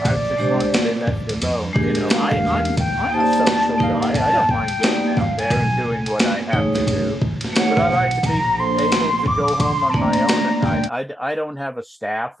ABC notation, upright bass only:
X:1
M:4/4
L:1/16
Q:"Swing 16ths" 1/4=88
K:Bblyd
V:1 name="Upright bass" clef=bass
B,,,2 C,, z4 D,, F,,2 z4 E,,2 | _E,,8- E,,3 z3 G,, z | =B,,,2 ^C,, z4 ^D,, ^F,,,2 z4 B,,,2 | B,,,8- B,,,3 z3 D,, z |]